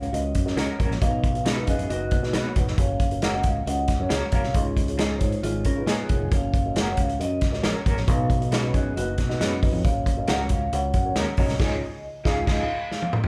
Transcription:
Already playing: C#2 F5
0.03 closed hi-hat
0.12 C#2 C#4 F#4 A#4 D#5, closed hi-hat
0.35 F#2, kick, closed hi-hat
0.45 C#4 F#4 A#4 D#5, snare
0.56 C#2 A#3 C#4 F#4 A#4, snare, closed hi-hat
0.79 A1 A#3 C#4 F#4 A#4 C#5, kick, closed hi-hat
0.90 A#1, snare
1.01 B1 B2 D#4 F#4 B4 D#5 F5, kick, closed hi-hat
1.24 kick, closed hi-hat
1.34 D#4 F#4 B4 D#5, closed hi-hat
1.45 B3 C#4 D#4 F#4 A#4 B4, snare, closed hi-hat
1.56 D#4 F#4 B4 D#5
1.61 F5
1.67 F#2 B3 G#4 D#5, kick, closed hi-hat
1.79 F#2, closed hi-hat
1.89 F#1 A#3 D#4 F#4 B4 D#5, closed hi-hat
2.11 B2, kick, closed hi-hat
2.22 D#4 F#4 B4 D#5, snare
2.33 B1 B3 D#4 F#4 B4 C#5, snare, closed hi-hat
2.56 E1 D#4 F#4 B4 F#5, kick, closed hi-hat
2.68 F1, snare
2.77 F#1 C#4 F#4 A#4 C#5 F5, kick, closed hi-hat
3.00 kick, closed hi-hat
3.11 C#4 F#4 A#4 C#5, closed hi-hat
3.22 A#3 C#4 F#4 A#4 F#5, snare, closed hi-hat
3.33 C#4 F#4 A#4 D#5
3.43 C#2 F5, kick, closed hi-hat
3.66 C#2 C#4 F#4 A#4 D#5 F#5, closed hi-hat
3.88 kick, snare, closed hi-hat
4.00 F#2 C#4 F#4 A#4 C#5
4.09 C#2 A#3 C#4 F#4 A#4, snare, closed hi-hat
4.32 B1 A#3 C#4 F#4 A#4 C#5 F5, kick, closed hi-hat
4.43 C2, snare
4.54 C#2 C#3 D#4 F4 G#4 C#5 D#5, kick, closed hi-hat
4.77 kick, closed hi-hat
4.88 D#4 F4 G#4 C#5, closed hi-hat
4.98 F3 G#3 D#4 G#4, snare, closed hi-hat
5.10 D#4 F4 G#4 C#5
5.16 C5
5.21 G#2 C#5, kick, closed hi-hat
5.32 closed hi-hat
5.43 G#1 G#3 D#4 F4 G#4 C#5, closed hi-hat
5.65 C#3 C#4 A#4, kick, closed hi-hat
5.76 D#4 F4 G#4 B4
5.86 A#2 F3 G#3 B3 D#4 G#4, snare, closed hi-hat
5.92 C#5
6.09 E1 D#4 F4 G#4 A#4, kick, closed hi-hat
6.21 F1
6.32 F#1 C#4 F#4 A#4 C#5, kick, closed hi-hat
6.36 F5
6.54 kick, closed hi-hat
6.65 C#4 F#4 A#4 D#5
6.76 A#3 C#4 F#4 A#4, snare, closed hi-hat
6.80 F#5
6.87 C#4 F#4 A#4 C#5
6.97 C#2 F5, kick, closed hi-hat
7.09 closed hi-hat
7.19 F#2 C#4 F#4 A#4 D#5, closed hi-hat
7.23 D#5
7.41 C#2, kick, snare, closed hi-hat
7.52 C#4 F#4 A#4 D#5, snare
7.63 A#1 A#3 C#4 F#4 A#4, snare, closed hi-hat
7.85 A1 A#3 C#4 F#4 A#4 C#5, kick, closed hi-hat
7.97 A#1, snare
8.07 B1 B2 D#4 F#4 B4 F5, kick, closed hi-hat
8.30 kick, closed hi-hat
8.40 D#4 F#4 B4 D#5, closed hi-hat
8.52 B3 C#4 D#4 F#4 A#4 B4, snare, closed hi-hat
8.62 D#4 F#4 B4 C#5
8.74 F#2 B3 G#4 D#5, kick, closed hi-hat
8.95 F#1 A#3 D#4 F#4 B4 D#5, closed hi-hat
9.18 B2, kick, snare, closed hi-hat
9.29 D#4 F#4 B4 D#5, snare
9.40 F#2 B3 D#4 F#4 B4 C#5, snare, closed hi-hat
9.62 D#4 F#4 B4 D#5, kick, open hi-hat
9.73 F2
9.84 F#1 C#4 F#4 A#4 C#5 F5, kick, closed hi-hat
10.06 kick, closed hi-hat
10.17 C#4 F#4 A#4 D#5
10.28 C#2 A#3 C#4 F#4 A#4 F#5, snare, closed hi-hat
10.39 C#4 F#4 A#4 C#5
10.49 C#2 F5, kick, closed hi-hat
10.72 C#2 C#4 F#4 A#4 C#5 F#5, closed hi-hat
10.94 F#2, kick, closed hi-hat
11.05 C#4 F#4 A#4 C#5
11.16 D#2 A#3 C#4 F#4 A#4, snare, closed hi-hat
11.37 B1 A#3 C#4 F#4 A#4 C#5 D#5, kick, open hi-hat
11.49 C2, snare
11.59 C#2 C#3 F3 G#3 D#4 F4 G#4 C#5, kick, snare, crash
12.24 C#2 F3 G#3 D#4 F4 G#4 F5, kick, snare
12.46 C#2 F3 G#3 D#4 F4 G#4 D#5, kick, snare, crash
12.92 snare
13.02 high tom
13.13 mid tom
13.24 floor tom

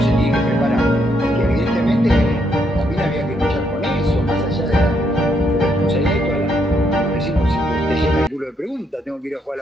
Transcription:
Already playing: A#1 A#2 G#3 C#4 G#4 A#4 C#5 A#5 B5 F6
0.11 taiko
0.33 A#1 A#2 C#4 A#4 G#5 G6, taiko mid
0.56 taiko mid
0.77 C#4 A#4 G#5 F6, taiko
1.20 A#1 A#2 C#4 A#4 G#5
1.43 taiko
1.65 C#4 A#4 G#5
1.88 taiko mid
2.09 G1 G2 A#3 D4 G4 A#4 D5 G5 A#6, taiko
2.52 D4 A#4 G5, taiko mid
2.75 taiko
2.96 G1 G2 D4 A#4 G5, taiko mid
3.19 taiko mid
3.39 D4 A#4 G5, taiko
3.84 G1 G2 D4 A#4 G5
4.07 taiko
4.27 D4 A#4 G5
4.51 taiko mid
4.72 G1 G2 D4 A#4 G5, taiko
5.16 D4 A#4 G5, taiko mid
5.40 taiko
5.60 G1 G2 D4 A#4 G5, taiko mid
5.83 taiko mid
6.04 D4 A#4 G5 C7, taiko
6.48 G1 G2 D4 A#4 G5
6.70 taiko
6.92 D4 A#4 G5
7.15 taiko mid
7.36 D#2 G3 D#4 G4 A#4 D#5 G5, taiko
8.02 taiko

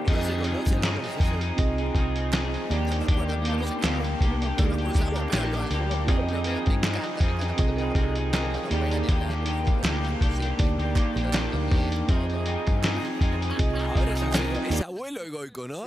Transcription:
0.06 F2 F3 C4 D#4 F4 G#4 D#5, kick, closed hi-hat, crash
0.28 C4 D#4 G#4, closed hi-hat
0.44 F3 C4 D#4 G#4, closed hi-hat
0.66 G2, kick, closed hi-hat
0.83 F3 C4 D#4 G#4, snare, clap, closed hi-hat
1.04 closed hi-hat
1.20 F2 F3 C4 D#4 G#4, kick, closed hi-hat
1.41 C4 D#4 G#4, closed hi-hat
1.56 C2 C4 F4 G#4 D#5, kick, closed hi-hat
1.78 D#4 G#4, closed hi-hat
1.82 C4
1.94 C2 F3 C4 D#4, kick, closed hi-hat
1.99 G#4
2.16 C4 D#4 G#4, closed hi-hat
2.33 F3 C4 D#4 G#4, snare, clap, closed hi-hat
2.54 closed hi-hat
2.69 D#2 D#3 A#3 D4 D#4 G4 D5, closed hi-hat
2.74 G4
2.92 closed hi-hat
3.08 D#2 D#3 A#3 D4 G4, kick, closed hi-hat
3.29 A#3 D4 G4, closed hi-hat
3.45 D#3 A#3 D4 G4, closed hi-hat
3.67 closed hi-hat
3.83 D2 A#3 D4 G4, snare, clap, closed hi-hat
4.04 closed hi-hat
4.20 C2 D#3 A#3 D4 G4, kick, closed hi-hat
4.42 A#3 D4 G4, closed hi-hat
4.57 D2 A#3 D#4 G4 D5, kick, closed hi-hat
4.78 A#3 D4 G4, closed hi-hat
4.95 D2 D#3 A#3 D4 G4, kick, closed hi-hat
5.16 A#3 D4 G4, closed hi-hat
5.33 A#1 D#3 A#3 D4 G4, snare, clap, closed hi-hat
5.54 A#3 D4 G4, closed hi-hat
5.71 D2 A#3 D4 G4, closed hi-hat
5.91 closed hi-hat
6.07 F2 F3 C4 D#4 F4 G#4 D5, kick, closed hi-hat
6.16 D#5
6.29 C4 D#4 G#4, closed hi-hat
6.44 F3 C4, closed hi-hat
6.49 D#4 G#4
6.66 G2, kick, closed hi-hat
6.83 F3 C4 D#4 G#4, snare, clap, closed hi-hat
7.04 closed hi-hat
7.20 F2 F3 C4 D#4 G#4, kick, closed hi-hat
7.41 D#4 G#4, closed hi-hat
7.45 C4
7.58 C2 C4 F4 G#4 D#5, kick, closed hi-hat
7.78 D#4 G#4, closed hi-hat
7.83 C4
7.95 C2 F3 C4 D#4 G4 D#5, kick, closed hi-hat
7.99 G#4
8.15 D#4 G#4, closed hi-hat
8.20 C4
8.33 F3 C4 D#4 G#4 A#4 G5, snare, clap, closed hi-hat
8.54 G#4 F5, closed hi-hat
8.70 D#2 D#3 A#3 D4 D#4 G4 D5, closed hi-hat
8.91 closed hi-hat
9.08 D#2 D#3 A#3 D4 G4, kick, closed hi-hat
9.29 A#3 D4 G4, snare
9.45 D#3 A#3 D4 G4, closed hi-hat
9.67 kick, closed hi-hat
9.83 D2 A#3 D4 G4, snare, clap, closed hi-hat
10.05 closed hi-hat
10.21 C2 D#3 A#3 D4 G4, kick, closed hi-hat
10.42 A#3 D4 G4, closed hi-hat
10.58 D2 A#3 D#4 G4 D5, kick, closed hi-hat
10.78 D2 A#3 D4 G4, closed hi-hat
10.96 D#3 A#3 D4 G4, kick, clap, closed hi-hat
11.16 A#1 A#3 D4 G4, closed hi-hat
11.33 D#3 A#3 D4 G4, snare, clap, closed hi-hat
11.53 D2
11.71 E2 D#3 A#3 D4 G4, kick, open hi-hat
11.92 closed hi-hat
12.08 F2 F3 C4 D#4 F4 G#4 D#5, kick, closed hi-hat
12.29 C4 D#4 G#4, closed hi-hat
12.46 F3 C4 D#4 G#4, closed hi-hat
12.67 G2, kick, closed hi-hat
12.83 F3 C4 D#4 G#4, snare, clap, closed hi-hat
13.05 closed hi-hat
13.21 F2 F3 C4 D#4 G#4, kick, closed hi-hat
13.41 C4 D#4 G#4, closed hi-hat
13.57 C2 C4 F4 G#4 D#5, kick, closed hi-hat
13.79 C4 D#4 G#4, closed hi-hat
13.95 C2 F3 C4 D#4 G#4, kick, closed hi-hat
14.16 C4 D#4 G#4, closed hi-hat
14.33 F3 C4 D#4 G#4, snare, clap, closed hi-hat
14.55 closed hi-hat
14.70 D#2 D#3 A#3 D4 D#4 G4 D5, closed hi-hat

